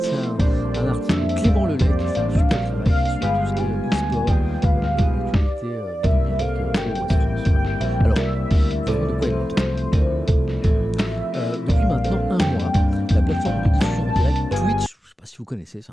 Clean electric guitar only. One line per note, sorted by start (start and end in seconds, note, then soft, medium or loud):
0.04 0.39 C3 medium
0.04 0.40 F3 medium
0.04 0.40 A3 medium
0.04 0.41 E4 medium
0.39 0.73 A#2 medium
0.39 0.74 G3 loud
0.39 0.75 C4 medium
0.39 0.76 D4 loud
0.74 1.43 A#2 medium
0.74 1.45 G3 medium
0.74 1.46 C4 medium
0.74 1.47 D4 medium
1.45 2.16 A#2 medium
1.45 2.16 G3 medium
1.45 2.16 C4 medium
1.45 2.18 D4 medium
2.16 2.50 G3 medium
2.16 2.52 C4 medium
2.16 2.52 D4 medium
2.51 2.84 A#2 medium
2.51 2.85 G3 medium
2.51 2.86 C4 medium
2.51 2.88 D4 medium
2.85 3.21 A#2 medium
2.85 3.20 G3 medium
2.85 3.21 C4 medium
2.85 3.22 D4 medium
3.21 3.56 G3 medium
3.21 3.57 B3 medium
3.21 3.57 F4 medium
3.21 3.58 G#4 loud
3.57 4.26 G3 medium
3.57 4.27 B3 medium
3.57 4.28 F4 medium
4.27 4.97 G3 medium
4.27 4.98 B3 medium
4.27 4.99 F4 medium
4.27 4.99 G#4 medium
4.97 5.33 G3 medium
4.97 5.34 B3 medium
4.97 5.34 F4 medium
4.97 5.35 G#4 medium
6.04 6.38 C3 medium
6.04 6.39 G3 medium
6.04 6.40 A#3 medium
6.04 6.41 E4 medium
6.39 7.09 C3 medium
6.39 7.10 G3 medium
6.39 7.11 A#3 medium
7.10 7.79 C3 medium
7.10 7.81 G3 medium
7.10 7.82 A#3 medium
7.10 7.84 E4 medium
7.81 8.15 C3 medium
7.81 8.16 G3 medium
7.81 8.17 A#3 medium
7.81 8.18 E4 medium
8.16 8.50 C3 medium
8.16 8.51 G3 medium
8.16 8.52 A#3 medium
8.16 8.53 E4 medium
8.51 8.85 C3 medium
8.51 8.87 G3 medium
8.51 8.88 A#3 medium
8.51 8.88 E4 medium
8.87 9.21 C3 medium
8.87 9.22 F3 medium
8.87 9.23 A3 loud
8.87 9.23 E4 medium
9.22 9.91 C3 medium
9.22 9.93 F3 medium
9.22 9.93 A3 medium
9.22 9.94 E4 medium
9.92 10.61 C3 medium
9.92 10.63 F3 medium
9.92 10.63 A3 medium
9.92 10.64 E4 medium
10.62 10.96 C3 medium
10.62 10.97 F3 medium
10.62 10.98 A3 medium
10.62 10.99 E4 medium
10.97 11.31 C3 medium
10.97 11.32 F3 medium
10.97 11.33 A3 medium
10.97 11.34 E4 medium
11.32 11.68 C3 medium
11.32 11.68 F3 medium
11.32 11.69 A3 medium
11.32 11.70 E4 medium
11.68 12.02 A#2 loud
11.68 12.03 G3 medium
11.68 12.04 C4 medium
11.68 12.05 D4 loud
12.03 12.73 A#2 medium
12.03 12.74 G3 medium
12.03 12.75 C4 medium
12.03 12.77 D4 medium
12.74 13.45 A#2 medium
12.74 13.45 G3 medium
12.74 13.46 C4 medium
12.74 13.47 D4 medium
13.46 13.79 G3 medium
13.46 13.80 C4 medium
13.46 13.82 D4 medium
13.79 14.14 A#2 medium
13.79 14.15 G3 medium
13.79 14.16 C4 medium
13.79 14.17 D4 medium
14.15 14.51 A#2 medium
14.15 14.50 G3 medium
14.15 14.51 C4 medium
14.15 14.52 D4 medium
14.51 14.85 G3 medium
14.51 14.86 B3 medium
14.51 14.86 F4 loud
14.51 14.86 G#4 medium